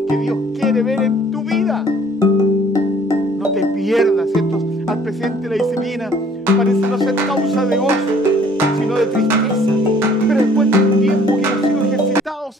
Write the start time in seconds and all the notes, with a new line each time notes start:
0.10 D3 D4
0.28 D4
0.62 A3
0.98 A3
1.51 A3
1.87 D4
2.22 G3 G4
2.40 G4
2.75 D4
3.11 D4
3.45 D5
3.62 D4
3.99 G4
4.35 E3 E4
4.53 E4
4.88 B3
5.23 B3
5.60 B4
5.77 B3
6.12 E4
6.47 G3 G4, clap
6.66 G3 G4
6.83 F5, clap
7.01 D4 B4
7.18 D4, clap
7.37 D4 E5
7.53 G3 C5
7.72 B4 D5
7.90 D4, clap
8.08 D4 A4, clap
8.25 G4, clap
8.43 D4
8.61 D3 D4 F5, clap
8.78 D3 D4
8.96 C5, clap
9.13 A3 F4
9.31 A3, clap
9.49 A3 B4
9.68 D3 G4
9.85 F4 A4
10.03 A3, clap
10.21 A3 E4, clap
10.38 D4, clap
10.56 A3
10.74 G3 G4 C5, clap
10.92 G3 G4
11.09 F5, clap
11.28 D4 B4
11.45 D4, clap
11.63 D4 E5
11.81 G3 C5
11.98 B4 D5
12.16 D4, clap